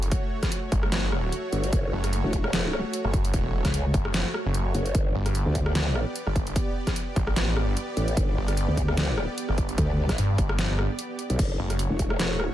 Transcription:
0.00 0.10 F#1 loud
0.00 4.91 A3 medium
0.00 4.91 F#4 medium
0.00 4.91 C#5 medium
0.00 closed hi-hat medium
0.12 kick loud
0.12 closed hi-hat medium
0.43 kick medium
0.43 cross-stick soft
0.43 snare soft
0.43 closed hi-hat medium
0.52 closed hi-hat medium
0.72 1.31 G1 loud
0.72 kick loud
0.72 closed hi-hat medium
0.83 cross-stick medium
0.92 snare loud
0.92 closed hi-hat medium
1.12 cross-stick medium
1.32 closed hi-hat medium
1.53 1.71 G1 loud
1.53 closed hi-hat medium
1.64 closed hi-hat medium
1.73 1.91 F#1 loud
1.73 kick loud
1.73 closed hi-hat medium
1.93 2.22 F#1 loud
2.04 cross-stick medium
2.04 closed hi-hat medium
2.13 closed hi-hat medium
2.24 2.83 E1 loud
2.33 kick medium
2.33 closed hi-hat medium
2.44 cross-stick medium
2.53 snare loud
2.53 closed hi-hat medium
2.73 cross-stick medium
2.93 closed hi-hat medium
3.04 3.32 F#1 loud
3.04 cross-stick medium
3.13 kick loud
3.13 closed hi-hat medium
3.25 closed hi-hat medium
3.34 3.63 E1 loud
3.34 kick loud
3.34 closed hi-hat medium
3.65 3.93 C#2 loud
3.65 kick medium
3.65 cross-stick medium
3.65 snare soft
3.65 closed hi-hat medium
3.74 closed hi-hat medium
3.94 4.23 F#1 medium
3.94 kick loud
3.94 closed hi-hat medium
4.05 cross-stick medium
4.14 snare loud
4.14 closed hi-hat medium
4.34 cross-stick medium
4.45 4.73 F#1 loud
4.54 closed hi-hat medium
4.75 4.93 F#1 medium
4.75 closed hi-hat medium
4.86 closed hi-hat medium
4.95 5.13 G1 loud
4.95 11.35 B3 medium
4.95 11.35 G4 medium
4.95 11.35 D5 medium
4.95 kick loud
4.95 closed hi-hat medium
5.15 5.44 G1 loud
5.26 cross-stick medium
5.26 closed hi-hat medium
5.35 closed hi-hat medium
5.46 6.05 D2 loud
5.55 kick medium
5.55 closed hi-hat medium
5.66 cross-stick medium
5.75 snare loud
5.75 closed hi-hat medium
5.95 cross-stick medium
6.16 closed hi-hat medium
6.27 6.54 G1 loud
6.27 cross-stick medium
6.36 kick loud
6.36 closed hi-hat medium
6.47 closed hi-hat medium
6.56 kick loud
6.56 closed hi-hat medium
6.87 kick medium
6.87 cross-stick medium
6.87 snare soft
6.87 closed hi-hat medium
6.96 closed hi-hat medium
7.16 7.58 A1 loud
7.16 kick loud
7.16 closed hi-hat soft
7.27 cross-stick medium
7.36 snare loud
7.36 closed hi-hat medium
7.57 7.75 G#1 loud
7.57 cross-stick medium
7.77 closed hi-hat medium
7.97 8.15 A1 medium
7.97 closed hi-hat medium
8.08 closed hi-hat medium
8.17 8.36 G1 loud
8.17 kick loud
8.17 closed hi-hat medium
8.37 8.66 G1 loud
8.48 cross-stick medium
8.48 closed hi-hat medium
8.57 closed hi-hat medium
8.68 9.27 D2 loud
8.77 kick medium
8.77 closed hi-hat medium
8.88 cross-stick medium
8.97 snare loud
8.97 closed hi-hat medium
9.18 cross-stick medium
9.38 closed hi-hat medium
9.49 9.77 G1 loud
9.49 cross-stick medium
9.58 kick loud
9.58 closed hi-hat medium
9.69 closed hi-hat medium
9.78 10.17 D2 loud
9.78 kick loud
9.78 closed hi-hat medium
10.09 kick medium
10.09 cross-stick medium
10.09 snare soft
10.09 closed hi-hat medium
10.18 10.37 G2 loud
10.18 closed hi-hat medium
10.38 10.68 G1 loud
10.38 kick loud
10.38 closed hi-hat medium
10.49 cross-stick medium
10.59 snare loud
10.59 closed hi-hat medium
10.70 10.88 G1 loud
10.79 cross-stick medium
10.99 closed hi-hat medium
11.19 closed hi-hat medium
11.30 11.38 B1 loud
11.30 closed hi-hat medium
11.39 11.58 F#1 loud
11.39 12.53 A3 medium
11.39 12.53 F#4 medium
11.39 12.53 C#5 medium
11.39 kick loud
11.39 closed hi-hat medium
11.39 crash medium
11.59 11.89 F#1 loud
11.70 cross-stick medium
11.70 closed hi-hat medium
11.79 closed hi-hat medium
11.90 12.32 E1 medium
11.99 kick medium
11.99 closed hi-hat medium
12.10 cross-stick medium
12.19 snare loud
12.19 closed hi-hat medium
12.32 12.49 D#1 medium
12.40 cross-stick medium

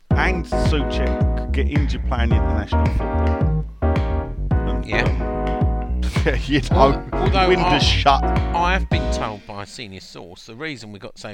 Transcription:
0.10 0.39 B1 loud
0.10 0.33 G#3 medium
0.10 0.33 B3 medium
0.10 0.33 D#4 medium
0.10 0.33 F#4 medium
0.10 kick loud
0.52 0.71 G#1 medium
0.52 0.67 G#3 medium
0.52 0.67 B3 medium
0.52 0.67 D#4 medium
0.52 0.67 F#4 medium
0.65 finger snap loud
0.65 kick loud
0.79 1.39 G#3 medium
0.79 1.40 B3 medium
0.79 1.40 D#4 medium
0.79 1.40 F#4 medium
0.93 1.12 B1 medium
1.07 finger snap medium
1.21 kick loud
1.48 1.67 C#2 medium
1.76 finger snap loud
1.76 kick loud
1.90 1.99 B1 medium
2.03 2.13 B1 medium
2.17 2.27 C#2 medium
2.31 2.59 D#2 loud
2.31 2.53 A#3 medium
2.31 2.53 C#4 medium
2.31 2.53 D#4 medium
2.31 2.54 G4 medium
2.31 kick loud
2.72 2.91 D#2 loud
2.72 2.87 A#3 medium
2.72 2.87 C#4 medium
2.72 2.87 D#4 medium
2.72 2.87 A#4 medium
2.86 finger snap loud
2.86 kick loud
2.99 3.45 A#3 medium
2.99 3.45 C#4 medium
2.99 3.45 D#4 medium
2.99 3.45 G4 medium
3.13 3.32 D#2 loud
3.27 finger snap medium
3.41 3.60 D#3 loud
3.41 kick loud
3.82 3.92 D#2 medium
3.82 4.20 A#3 medium
3.82 4.20 C#4 medium
3.82 4.20 D#4 medium
3.82 4.20 G4 medium
3.96 finger snap loud
3.96 kick loud
4.10 4.19 D#2 medium
4.24 4.33 E1 medium
4.37 4.47 G1 medium
4.51 4.80 G#1 loud
4.51 4.73 G#3 medium
4.51 4.74 B3 medium
4.51 4.74 D#4 medium
4.51 4.74 F#4 medium
4.51 kick loud
4.92 5.11 F#1 medium
4.92 5.07 G#3 medium
4.92 5.07 B3 medium
4.92 5.07 D#4 medium
4.92 5.07 F#4 medium
5.06 finger snap loud
5.06 kick loud
5.20 5.80 G#3 medium
5.20 5.80 B3 medium
5.20 5.80 D#4 medium
5.20 5.80 F#4 medium
5.34 5.53 G#1 medium
5.47 finger snap medium
5.61 kick loud
5.89 6.08 B1 medium
6.16 finger snap loud
6.16 kick loud
6.30 6.39 G#1 medium
6.44 6.53 F#1 medium
6.57 6.67 E1 medium
6.71 7.00 F#1 loud
6.71 6.94 A#3 medium
6.71 6.94 C#4 medium
6.71 6.94 E4 medium
6.71 6.94 F#4 medium
6.71 kick loud
7.12 7.31 F#1 medium
7.12 7.27 A#3 medium
7.12 7.27 C#4 medium
7.12 7.28 E4 medium
7.12 7.28 G#4 medium
7.26 finger snap loud
7.26 kick loud
7.40 7.85 A#3 medium
7.40 7.85 C#4 medium
7.40 7.85 E4 medium
7.40 7.85 F#4 medium
7.54 7.73 F#1 loud
7.67 finger snap medium
7.81 8.00 F#2 loud
7.81 kick loud
8.09 8.37 A#1 medium
8.09 8.34 F#5 medium
8.22 8.60 A#3 medium
8.22 8.60 C#4 medium
8.22 8.60 E4 medium
8.22 8.60 F#4 medium
8.36 finger snap loud
8.36 kick loud
8.50 8.60 A#1 medium
8.64 8.83 A#1 medium
8.91 9.17 B1 loud
8.91 9.17 G#3 medium
8.91 9.17 B3 medium
8.91 9.17 D#4 medium
8.91 9.17 F#4 medium
8.91 kick loud
8.91 crash medium

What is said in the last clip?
and Soucek could get injured playing international football, and Yeah. um, you know, Al- although the window I- shut. I have been told by a senior source the reason we've got so